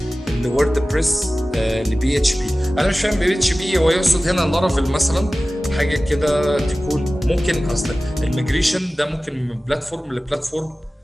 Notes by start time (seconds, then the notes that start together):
Already playing: B1 B3 C#4 D#4 F#4
0.12 closed hi-hat
0.27 B1 G#4, kick, snare, closed hi-hat
0.43 closed hi-hat
0.59 B1, closed hi-hat
0.75 closed hi-hat
0.90 B1, kick, closed hi-hat
1.06 closed hi-hat
1.22 B1 F#4, closed hi-hat
1.38 closed hi-hat
1.54 B1, kick, snare, closed hi-hat
1.69 closed hi-hat
1.85 B1, closed hi-hat
2.01 closed hi-hat
2.17 F#1 F#3 A#3 F#4, kick, closed hi-hat
2.33 closed hi-hat
2.48 C#2, closed hi-hat
2.64 closed hi-hat
2.80 F#1, kick, snare, closed hi-hat
2.96 closed hi-hat
3.12 F#1 F#4, closed hi-hat
3.27 closed hi-hat
3.43 C#2, kick, closed hi-hat
3.59 closed hi-hat
3.75 C#2, closed hi-hat
3.91 closed hi-hat
4.06 F#1 F4, kick, snare, closed hi-hat
4.22 closed hi-hat
4.38 F#1, closed hi-hat
4.54 closed hi-hat
4.69 C#2 G#3 G#4, kick, closed hi-hat
4.85 closed hi-hat
5.01 C#2, closed hi-hat
5.17 closed hi-hat
5.33 C#2 A#4, kick, snare, closed hi-hat
5.48 closed hi-hat
5.64 C#2, closed hi-hat
5.80 closed hi-hat
5.96 C#2, kick, closed hi-hat
6.12 closed hi-hat
6.27 C#2 F#4, closed hi-hat
6.43 closed hi-hat
6.59 C#2, kick, snare, closed hi-hat
6.75 closed hi-hat
6.91 C#2, closed hi-hat
7.06 closed hi-hat
7.22 B1 D#3 G#3 B3 F4, kick, closed hi-hat
7.38 snare, closed hi-hat
7.54 F#1, closed hi-hat
7.69 closed hi-hat
7.85 B1, kick, snare, closed hi-hat
8.01 closed hi-hat
8.17 B1 D#4, closed hi-hat
8.33 closed hi-hat
8.48 F#1, kick, closed hi-hat
8.64 closed hi-hat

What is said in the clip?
WordPress ل PHP أنا مش فاهم PHP هو يقصد هنا Laravel مثلا حاجة كده تكون ممكن أصل ال migration ده ممكن من platform ل platform